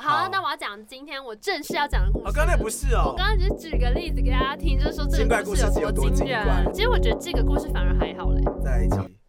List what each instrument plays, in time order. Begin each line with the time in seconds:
1.70 ambient pad F#3 C#4, kick
1.92 sub bass F#1
2.04 sub bass F#1
2.15 kick
2.26 sub bass F#1
2.37 sub bass F#1
2.49 sub bass F#1
2.60 kick
2.82 sub bass F#1
2.94 sub bass F#1
3.05 kick
3.16 sub bass F#1
3.27 sub bass F#1
3.39 sub bass F#1
3.50 kick
3.73 sub bass F#1, kick
3.84 sub bass F#1
3.95 kick
4.07 sub bass F#1
4.18 sub bass F#1
4.29 sub bass F#1
4.40 kick
4.63 sub bass F#1
4.74 sub bass F#1
4.86 kick
4.97 sub bass F#1
5.08 sub bass F#1
5.19 sub bass F#1
5.31 kick
5.53 sub bass F#1
5.65 sub bass F#1
5.76 kick
5.87 sub bass F#1
5.98 sub bass F#1
6.10 sub bass F#1
6.21 kick
6.44 sub bass F#1
6.55 sub bass F#1
6.66 kick
6.78 sub bass F#1
6.89 sub bass F#1
7.00 sub bass F#1
7.11 kick
7.34 sub bass F#1, kick
7.45 sub bass F#1
7.56 kick
7.68 sub bass F#1
7.79 sub bass F#1
7.90 sub bass F#1
8.01 kick
8.24 sub bass F#1
8.35 sub bass F#1
8.46 kick
8.58 sub bass F#1
8.69 sub bass F#1
8.80 sub bass F#1
8.91 acid bass G2, kick, closed hi-hat